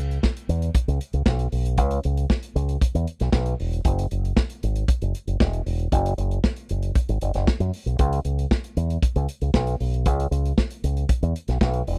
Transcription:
Already playing: C#2
0.11 closed hi-hat
0.23 kick, snare
0.36 closed hi-hat
0.49 E2, closed hi-hat
0.62 closed hi-hat
0.74 kick, closed hi-hat
0.88 C#2, closed hi-hat
1.01 closed hi-hat
1.13 C#2, closed hi-hat
1.26 B1, kick, snare
1.39 closed hi-hat
1.52 B1, open hi-hat
1.65 closed hi-hat
1.77 C#2, kick, closed hi-hat
1.91 closed hi-hat
2.03 C#2, closed hi-hat
2.17 closed hi-hat
2.30 kick, snare
2.42 closed hi-hat
2.56 C#2, closed hi-hat
2.69 closed hi-hat
2.81 kick, closed hi-hat
2.95 E2, closed hi-hat
3.07 closed hi-hat
3.20 B1, snare, closed hi-hat
3.32 B1, kick, snare
3.46 closed hi-hat
3.59 E1, open hi-hat
3.73 closed hi-hat
3.85 F#1, kick, closed hi-hat
3.99 closed hi-hat
4.11 F#1, closed hi-hat
4.25 closed hi-hat
4.36 kick, snare
4.49 closed hi-hat
4.63 G#1, closed hi-hat
4.75 closed hi-hat
4.88 kick, closed hi-hat
5.01 F#1, closed hi-hat
5.15 closed hi-hat
5.27 F#1, closed hi-hat
5.40 E1, kick, snare
5.53 closed hi-hat
5.66 E1, open hi-hat
5.79 closed hi-hat
5.92 F#1, kick, closed hi-hat
6.06 closed hi-hat
6.18 F#1, closed hi-hat
6.31 closed hi-hat
6.44 kick, snare
6.56 closed hi-hat
6.69 F#1, closed hi-hat
6.82 closed hi-hat
6.95 kick, closed hi-hat
7.09 G#1, closed hi-hat
7.21 F#1, closed hi-hat
7.34 F#1, snare, closed hi-hat
7.47 kick, snare
7.60 F#2, closed hi-hat
7.73 open hi-hat
7.86 B1, closed hi-hat
7.99 C#2, kick, closed hi-hat
8.12 closed hi-hat
8.25 C#2, closed hi-hat
8.39 closed hi-hat
8.51 kick, snare
8.64 closed hi-hat
8.77 E2, closed hi-hat
8.90 closed hi-hat
9.02 kick, closed hi-hat
9.16 C#2, closed hi-hat
9.28 closed hi-hat
9.41 C#2, closed hi-hat
9.54 B1, kick, snare
9.67 closed hi-hat
9.80 B1, open hi-hat
9.94 closed hi-hat
10.05 C#2, kick, closed hi-hat
10.20 closed hi-hat
10.31 C#2, closed hi-hat
10.45 closed hi-hat
10.58 kick, snare
10.70 closed hi-hat
10.84 C#2, closed hi-hat
10.97 closed hi-hat
11.09 kick, closed hi-hat
11.23 E2, closed hi-hat
11.36 closed hi-hat
11.48 B1, snare, closed hi-hat
11.61 B1, kick, snare
11.73 closed hi-hat
11.87 E1, open hi-hat

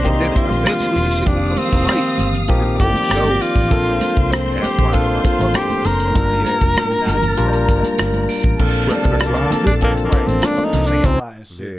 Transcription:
Already playing: C2 C3 A#3 C4 D4 G4 C5 C6 A#6 C7
0.04 D#3 A#3 C4 D#4 G4 D5, kick, closed hi-hat
0.21 closed hi-hat
0.35 F4, kick, cross-stick, closed hi-hat, muted conga
0.50 A#1, closed hi-hat, high conga
0.66 cross-stick, closed hi-hat, muted conga, high conga
0.80 closed hi-hat, high conga
0.96 E1, closed hi-hat, muted conga
1.11 closed hi-hat
1.25 F1 D#3 F3 A#3 C4 D4 G4 F5 D#6, kick, closed hi-hat, muted conga, low conga
1.56 C4, closed hi-hat, muted conga, high conga
1.72 F1, kick, closed hi-hat
1.87 cross-stick, closed hi-hat, muted conga, high conga
2.18 G1, closed hi-hat, muted conga, high conga
2.33 closed hi-hat, low conga
2.48 A#1 F3 A#3 C4 D#4 G4, kick, closed hi-hat, muted conga
2.79 G1 G4 D5 D6, kick, cross-stick, closed hi-hat, muted conga
2.94 closed hi-hat, high conga
3.10 G1 G6, cross-stick, closed hi-hat, high conga
3.25 closed hi-hat, high conga
3.31 A#6
3.41 F4, closed hi-hat, muted conga
3.55 A1, kick, closed hi-hat
3.70 A#1 F3 A#3 C4 D4 A4 C5 C6, kick, closed hi-hat, muted conga, low conga
4.01 closed hi-hat, muted conga, high conga
4.16 C2, kick, closed hi-hat
4.32 C4, cross-stick, closed hi-hat, muted conga, high conga
4.62 G4, muted fingered electric bass stroke, closed hi-hat, muted conga, high conga
4.78 A#1, kick, closed hi-hat, low conga
4.92 F3 A#3 C4 D4 F4 A4, kick, closed hi-hat, muted conga
5.24 F4, muted fingered electric bass stroke, kick, closed hi-hat, muted conga
5.39 A1, closed hi-hat, high conga
5.54 G4 G6, cross-stick, closed hi-hat, high conga
5.70 closed hi-hat, high conga
5.85 F#1 A#4, closed hi-hat, muted conga
6.00 closed hi-hat
6.14 G1 G3 A#3 D4 F4 A#4 A#5, kick, closed hi-hat, low conga
6.46 closed hi-hat, muted conga, high conga
6.61 F1, kick, closed hi-hat
6.77 cross-stick, closed hi-hat, muted conga, high conga
6.92 closed hi-hat
7.07 G1 F6, closed hi-hat, high conga
7.22 closed hi-hat, low conga
7.28 A6
7.37 A#1 G3 A#3 D4 F4 A#4, closed hi-hat
7.48 G6
7.53 closed hi-hat
7.68 G1, kick, closed hi-hat, muted conga
7.83 closed hi-hat, high conga
7.98 G1, cross-stick, closed hi-hat, muted conga, high conga
8.13 closed hi-hat, high conga
8.29 D7, open hi-hat, muted conga
8.43 A1, kick, closed hi-hat
8.59 A#1 F3 A#3 C4 D4 A4 A5 F6, kick, crash, muted conga, low conga
8.90 closed hi-hat, muted conga, high conga
8.95 G3
9.04 C2, kick, closed hi-hat
9.20 cross-stick, closed hi-hat, muted conga
9.26 A#3
9.35 closed hi-hat
9.51 F3 A#3 C4 D4 A4, muted fingered electric bass stroke, closed hi-hat, muted conga, high conga
9.66 A#1 D4, kick, closed hi-hat, low conga
9.81 F3 A#3 C4 D4 A4, kick, closed hi-hat
9.97 closed hi-hat
10.05 A#3
10.12 muted fingered electric bass stroke, kick, closed hi-hat
10.26 A1 C4, closed hi-hat, high conga
10.42 D4, cross-stick, closed hi-hat, muted conga, high conga
10.57 closed hi-hat, high conga
10.64 D#4
10.73 C2, closed hi-hat, muted conga, low conga
10.87 D4, closed hi-hat
11.03 C#2 F3 G#3 C4 C#4 D#4 G#4 C5 G#5, kick, closed hi-hat, low conga

